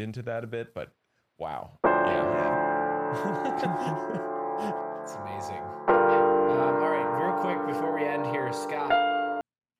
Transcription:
1.84 5.85 D2 soft
1.84 5.85 A2 soft
1.84 5.84 F3 soft
1.84 5.85 D4 soft
1.84 5.86 C5 soft
5.88 9.41 G2 soft
5.88 9.41 D3 soft
5.88 9.41 G3 soft
5.88 9.41 F4 soft
5.88 9.41 A#4 medium
8.90 9.37 F5 medium

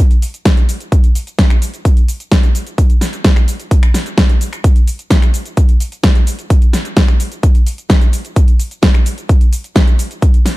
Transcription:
0.11 closed hi-hat soft
0.11 shaker soft
0.22 open hi-hat loud
0.22 shaker medium
0.34 closed hi-hat soft
0.34 shaker soft
0.45 kick loud
0.45 snare loud
0.45 closed hi-hat medium
0.45 shaker soft
0.57 closed hi-hat soft
0.57 shaker soft
0.69 open hi-hat loud
0.69 shaker medium
0.80 closed hi-hat soft
0.80 shaker soft
0.92 kick loud
0.92 closed hi-hat medium
0.92 shaker soft
1.04 closed hi-hat soft
1.04 shaker soft
1.15 open hi-hat loud
1.15 shaker medium
1.27 closed hi-hat soft
1.27 shaker soft
1.39 kick loud
1.39 snare loud
1.39 closed hi-hat medium
1.39 shaker soft
1.50 finger snap medium
1.50 shaker soft
1.62 open hi-hat loud
1.62 shaker medium
1.74 closed hi-hat soft
1.74 shaker soft
1.85 kick loud
1.85 closed hi-hat medium
1.85 shaker soft
1.97 closed hi-hat soft
1.97 shaker soft
2.08 open hi-hat loud
2.08 shaker medium
2.20 closed hi-hat soft
2.20 shaker soft
2.32 kick loud
2.32 snare loud
2.32 closed hi-hat medium
2.32 shaker soft
2.43 closed hi-hat soft
2.43 shaker soft
2.55 open hi-hat loud
2.55 shaker medium
2.67 closed hi-hat soft
2.67 shaker soft
2.78 kick loud
2.78 closed hi-hat medium
2.78 shaker soft
2.90 closed hi-hat soft
2.90 shaker soft
3.01 snare medium
3.01 open hi-hat loud
3.01 shaker medium
3.13 closed hi-hat soft
3.13 shaker soft
3.24 kick loud
3.24 snare loud
3.24 closed hi-hat loud
3.24 shaker soft
3.36 finger snap medium
3.36 shaker soft
3.48 open hi-hat loud
3.48 shaker medium
3.60 closed hi-hat soft
3.60 shaker soft
3.71 kick loud
3.71 closed hi-hat loud
3.71 shaker soft
3.83 finger snap medium
3.83 closed hi-hat soft
3.83 shaker soft
3.94 snare medium
3.94 open hi-hat loud
3.94 shaker medium
4.06 closed hi-hat soft
4.06 shaker soft
4.18 kick loud
4.18 snare loud
4.18 closed hi-hat loud
4.18 shaker soft
4.29 closed hi-hat soft
4.29 shaker soft
4.41 open hi-hat loud
4.41 shaker medium
4.53 finger snap medium
4.53 closed hi-hat soft
4.53 shaker soft
4.64 kick loud
4.64 closed hi-hat loud
4.64 shaker soft
4.76 closed hi-hat soft
4.76 shaker soft
4.87 open hi-hat loud
4.87 shaker medium
4.99 closed hi-hat soft
4.99 shaker soft
5.10 kick loud
5.10 snare loud
5.10 closed hi-hat loud
5.10 shaker soft
5.22 finger snap medium
5.22 closed hi-hat soft
5.22 shaker soft
5.34 open hi-hat loud
5.34 shaker medium
5.46 closed hi-hat soft
5.46 shaker soft
5.57 kick loud
5.57 closed hi-hat loud
5.57 shaker soft
5.69 closed hi-hat soft
5.69 shaker soft
5.80 open hi-hat loud
5.80 shaker medium
5.92 closed hi-hat soft
5.92 shaker soft
6.04 kick loud
6.04 snare loud
6.04 closed hi-hat loud
6.04 shaker soft
6.15 closed hi-hat soft
6.15 shaker soft
6.27 open hi-hat loud
6.27 shaker medium
6.39 closed hi-hat soft
6.39 shaker soft
6.50 kick loud
6.50 closed hi-hat loud
6.50 shaker soft
6.62 closed hi-hat soft
6.62 shaker soft
6.73 snare medium
6.73 open hi-hat loud
6.73 shaker medium
6.85 closed hi-hat soft
6.85 shaker soft
6.97 kick loud
6.97 snare loud
6.97 closed hi-hat loud
6.97 shaker soft
7.08 finger snap medium
7.08 shaker soft
7.20 open hi-hat loud
7.20 shaker medium
7.32 closed hi-hat soft
7.32 shaker soft
7.43 kick loud
7.43 closed hi-hat loud
7.43 shaker soft
7.55 closed hi-hat soft
7.55 shaker soft
7.67 open hi-hat loud
7.67 shaker medium
7.78 closed hi-hat soft
7.78 shaker soft
7.90 kick loud
7.90 snare loud
7.90 closed hi-hat medium
7.90 shaker soft
8.01 closed hi-hat soft
8.01 shaker soft
8.13 open hi-hat loud
8.13 shaker medium
8.25 closed hi-hat soft
8.25 shaker soft
8.36 kick loud
8.36 closed hi-hat loud
8.36 shaker soft
8.48 closed hi-hat soft
8.48 shaker soft
8.60 open hi-hat loud
8.60 shaker medium
8.71 closed hi-hat soft
8.71 shaker soft
8.83 kick loud
8.83 snare loud
8.83 closed hi-hat loud
8.83 shaker soft
8.94 finger snap medium
8.94 shaker soft
9.06 open hi-hat loud
9.06 shaker medium
9.18 closed hi-hat soft
9.18 shaker soft
9.29 kick loud
9.29 closed hi-hat medium
9.29 shaker soft
9.41 closed hi-hat soft
9.41 shaker soft
9.53 open hi-hat loud
9.53 shaker medium
9.64 closed hi-hat soft
9.64 shaker soft
9.76 kick loud
9.76 snare loud
9.76 closed hi-hat medium
9.76 shaker soft
9.88 closed hi-hat soft
9.88 shaker soft
9.99 open hi-hat loud
9.99 shaker medium
10.11 closed hi-hat soft
10.11 shaker soft
10.22 kick loud
10.22 closed hi-hat medium
10.22 shaker soft
10.34 closed hi-hat soft
10.34 shaker soft
10.46 snare medium
10.46 open hi-hat loud
10.46 shaker medium

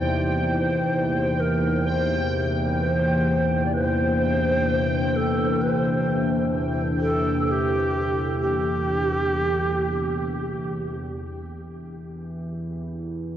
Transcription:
0.00 11.23 E2 medium
0.00 11.23 C3 medium
0.00 11.22 E3 medium
0.00 11.22 A#3 medium
0.00 3.69 D#4 medium
0.00 11.23 G4 medium
0.00 1.41 C5 loud
0.00 11.27 G5 medium
1.40 1.87 A#4 medium
1.85 2.53 C5 loud
2.80 3.63 C5 medium
3.38 11.22 D4 medium
3.65 3.75 D5 medium
3.73 3.86 B4 loud
3.86 5.18 C5 loud
5.16 5.63 A4 medium
5.62 5.76 B4 medium
5.76 6.55 C5 medium
7.01 7.47 A4 loud
7.47 7.52 A4 medium
7.51 8.40 G4 loud
8.41 10.72 G4 loud
11.23 13.37 E2 medium
11.23 13.37 E3 medium

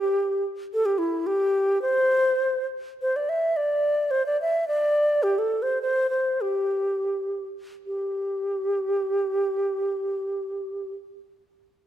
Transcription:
0.00 0.46 G4 medium
0.74 0.87 A4 medium
0.86 1.00 G4 medium
0.98 1.28 E4 medium
1.27 1.81 G4 medium
1.82 2.66 C5 medium
3.02 3.18 C5 medium
3.16 3.31 D5 medium
3.29 3.58 E5 medium
3.57 4.12 D5 medium
4.11 4.26 C5 medium
4.26 4.40 D5 medium
4.42 4.67 E5 medium
4.68 5.24 D5 medium
5.23 5.40 G4 medium
5.38 5.64 A4 medium
5.62 5.81 C5 medium
5.82 6.10 C5 medium
6.10 6.43 C5 medium
6.41 7.47 G4 medium
7.86 10.93 G4 medium

